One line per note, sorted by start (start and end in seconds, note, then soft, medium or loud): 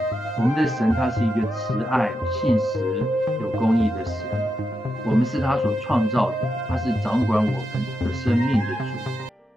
0.00 4.05 C5 medium
0.00 0.13 D#5 loud
0.11 0.32 G#2 medium
0.11 0.37 F5 loud
0.38 0.52 C3 medium
0.38 0.92 G5 loud
0.64 0.72 C3 medium
0.90 1.04 F2 medium
0.90 1.42 F5 loud
1.17 1.25 G#2 medium
1.43 1.64 G#2 medium
1.43 1.92 D#5 loud
1.69 1.83 C3 medium
1.96 2.04 C3 medium
1.96 2.76 C5 loud
2.22 2.36 F2 medium
2.48 2.57 G#2 medium
2.75 2.95 G#2 medium
2.75 3.02 A#4 medium
3.01 3.15 C3 medium
3.01 3.55 C5 medium
3.27 3.41 D#3 medium
3.53 3.74 G#2 medium
3.53 4.08 F5 loud
3.80 4.01 F2 medium
4.06 4.20 F2 medium
4.06 9.29 C5 medium
4.06 4.85 D#5 medium
4.33 4.41 G#2 medium
4.59 4.79 G#2 medium
4.85 4.99 C3 medium
5.11 5.20 C3 medium
5.11 6.18 C5 medium
5.38 5.51 F2 medium
5.64 5.72 G#2 medium
5.90 6.11 G#2 medium
6.17 6.30 C3 medium
6.17 6.45 D#5 loud
6.43 6.51 C3 medium
6.43 6.96 F5 loud
6.69 6.83 F2 medium
6.96 7.04 G#2 medium
7.22 7.43 G#2 medium
7.48 7.62 C3 medium
7.74 7.83 C3 medium
8.01 8.15 F2 medium
8.27 8.35 G#2 medium
8.27 8.52 A#5 loud
8.53 8.74 G#2 medium
8.53 9.02 G#5 loud
8.80 8.94 C3 medium
9.06 9.14 C3 medium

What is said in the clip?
我们的神，他是一个慈爱、信实、有公义的神。我们是他所创造的，他是掌管我们的生命的主。